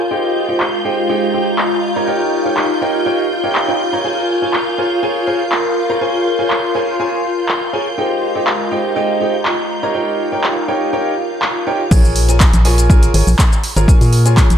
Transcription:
Already playing: F4 A#4 F5 C6 G6
0.11 G#3 D#4 G4 G#4 C5 G5
0.28 D#5
0.48 D#4 G4 G#4 C5 G5
0.60 clap
0.85 D#4 G4 G#4 C5 G5 A#5
1.09 D#4 G4 G#4 C5 G5
1.34 D#4 G4 G#4 C5 G5
1.58 clap
1.83 D#4
1.96 D#4 G4 A#4 C#5 A#5
2.08 D#4 G4 A#4 C#5 G5
2.45 D#4 G4 A#4 C#5 G5
2.57 clap
2.81 D#4 G4 A#4 C#5 F5 G5
3.06 D#4 G4 A#4 C#5 G5
3.44 D#4 G4 A#4 C#5 G5
3.55 clap
3.68 D#4 G4 A#4 C#5 G5
3.93 D#4 G4 A#4 C#5 A#5
4.04 F4 G#4 A#4 C#5 G#5
4.34 C6
4.42 F4 G#4 A#4 C#5 G#5
4.53 clap
4.78 F4 G#4 A#4 C#5 G#5
5.03 F4 G#4 A#4 C#5 G#5
5.27 F4 G#4 A#4 C#5 G#5
5.52 clap
5.90 F4 G#4 A#4 C#5 A#5
6.01 F4 G#4 A#4 C#5 G#5
6.39 F4 G#4 A#4 C#5 G#5
6.50 clap
6.75 F4 G#4 A#4 C#5 G#5
7.00 F4 G#4 A#4 C#5 G#5
7.48 clap
7.73 F4 G#4 A#4 C#5 G#5
7.98 G#3 D#4 G4 G#4 C5 G5
8.11 D#5
8.35 D#4 G4 G#4 C5 G5
8.47 clap
8.71 D#4 G4 G#4 C5 G5
8.76 A#5
8.96 D#4 G4 G#4 C5 G5
9.21 D#4 G4 G#4 C5 G5
9.45 clap
9.70 D#4
9.81 D#4 G4 A#4 C#5 A#5
9.95 D#4 G4 A#4 C#5 G5
10.16 F5
10.32 D#4 G4 A#4 C#5 G5
10.44 clap
10.68 D#4 G4 A#4 C#5 G5
10.93 D#4 G4 A#4 C#5 G5
11.42 clap
11.67 D#4 G4 A#4 C#5 G5
11.91 A#1 F4 G#4 A#4 C#5 G#5, kick, crash, shaker
12.05 shaker
12.16 open hi-hat
12.29 F4 G#4 A#4 C#5 G#5, closed hi-hat, shaker
12.40 kick, clap, shaker
12.53 A#1, closed hi-hat, shaker
12.65 F4 G#4 A#4 C#5 G#5, open hi-hat
12.78 closed hi-hat, shaker
12.90 F4 G#4 A#4 C#5 G#5, kick, shaker
13.03 closed hi-hat, shaker
13.14 G#1 F4 G#4 A#4 C#5 G#5, open hi-hat
13.27 A#1, open hi-hat, shaker
13.39 kick, clap, shaker
13.53 shaker
13.64 open hi-hat
13.76 G#1 F4 G#4 A#4 C#5 A#5, closed hi-hat, shaker
13.88 F4 G#4 A#4 C#5 G#5, kick, shaker
14.01 A#2, open hi-hat, shaker
14.13 open hi-hat
14.25 F4 G#4 A#4 C#5 G#5, closed hi-hat, shaker
14.37 kick, clap, shaker
14.50 A#1, closed hi-hat, shaker

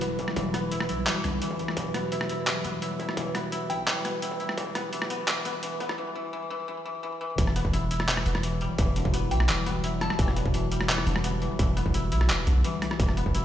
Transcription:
Already playing: E1 D3 F#3 G3 E4 B4
0.01 B3, closed hi-hat
0.19 E3, kick, closed hi-hat
0.28 cross-stick
0.36 E1 E3, kick, closed hi-hat
0.54 B3, cross-stick, closed hi-hat
0.72 E4, closed hi-hat
0.80 cross-stick
0.89 B1 E4, closed hi-hat
1.07 E1 E3, clap, closed hi-hat
1.24 B1 D3, cross-stick, closed hi-hat
1.42 E3, closed hi-hat
1.51 kick
1.59 E3, closed hi-hat
1.68 cross-stick
1.77 E1 E3, kick, closed hi-hat
1.94 B3, cross-stick, closed hi-hat
2.12 E4, closed hi-hat
2.21 cross-stick
2.29 E4, closed hi-hat
2.47 E3, clap, closed hi-hat
2.65 E1 B3, closed hi-hat
2.82 E4, closed hi-hat
3.00 E4, kick, closed hi-hat
3.09 cross-stick
3.17 E1 E3, kick, closed hi-hat
3.35 B3, cross-stick, closed hi-hat
3.52 E4, closed hi-hat
3.70 B1 E4 G5, closed hi-hat
3.87 E1 E3, clap, closed hi-hat
4.05 B3, cross-stick, closed hi-hat
4.22 E4, closed hi-hat
4.31 kick
4.40 E4, closed hi-hat
4.49 cross-stick
4.57 E1 E3, kick, closed hi-hat
4.75 B3, cross-stick, closed hi-hat
4.93 E3, closed hi-hat
5.02 cross-stick
5.10 B3, closed hi-hat
5.28 E3, clap, closed hi-hat
5.45 E1 B3, closed hi-hat
5.63 E3, closed hi-hat
5.80 B3, kick, closed hi-hat
5.89 cross-stick
5.98 E3
6.15 E3
6.33 E3
6.50 E3
6.68 E3
6.86 E3
7.03 E3
7.21 E3
7.38 E1 E3 F#3 G3 E4, kick, closed hi-hat
7.47 cross-stick
7.56 B3, closed hi-hat
7.65 kick
7.73 E4, closed hi-hat
7.91 E4, closed hi-hat
8.00 cross-stick
8.08 E3, clap, closed hi-hat
8.17 cross-stick
8.26 E1 B3, closed hi-hat
8.35 cross-stick
8.43 E3, closed hi-hat
8.61 G3, closed hi-hat
8.78 E1 E3, kick, closed hi-hat
8.96 D3, closed hi-hat
9.05 kick
9.14 B3, closed hi-hat
9.31 B1 E3 G5, closed hi-hat
9.40 cross-stick
9.49 E1 E3, clap, closed hi-hat
9.66 B3, closed hi-hat
9.84 E4, closed hi-hat
10.01 E4 A5, cross-stick, closed hi-hat
10.10 cross-stick
10.19 E1 E3, kick, closed hi-hat
10.28 cross-stick
10.36 B3, closed hi-hat
10.45 kick
10.54 E3, closed hi-hat
10.72 G3, closed hi-hat
10.81 cross-stick
10.89 E3, clap, closed hi-hat
10.98 cross-stick
11.07 E1 D3, closed hi-hat
11.16 cross-stick
11.24 B3, closed hi-hat
11.42 E3, closed hi-hat
11.59 E1 E3, kick, closed hi-hat
11.77 B3, closed hi-hat
11.86 kick
11.94 E4, closed hi-hat
12.12 B1 E4, closed hi-hat
12.21 cross-stick
12.29 E1 E3, clap, closed hi-hat
12.47 B1 D3, closed hi-hat
12.64 E3, closed hi-hat
12.82 E3, cross-stick, closed hi-hat
12.91 cross-stick
13.00 E1 E3 A4, kick, closed hi-hat
13.09 cross-stick
13.17 B3, closed hi-hat
13.26 kick
13.35 E4, closed hi-hat

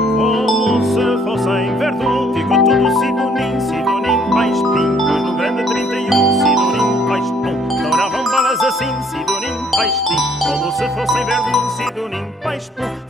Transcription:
Already playing: A3 C4 E4 A4 C5 C6
0.48 A5
0.66 G3 B3
0.71 E4 B5
0.75 G4
1.04 D#6
1.16 E6
1.38 A5
2.06 B5
2.46 G3 B3
2.51 E4 G4 G5
2.85 A5
2.96 B5
3.19 G5
3.87 B5
4.09 A5
4.27 G3 B3
4.32 E4 G4 B5
4.65 D#6
4.77 E6
4.99 A5
5.67 B5
6.08 G3 B3
6.12 E4 G5
6.16 G4
6.45 A5
6.57 B5
6.79 B5
7.70 G5
7.92 B5
8.26 D#6
8.37 E6
8.60 A5
9.28 B5
9.73 G5
10.06 A5
10.18 B5
10.41 G5
11.09 B5
11.31 A5
11.54 B5

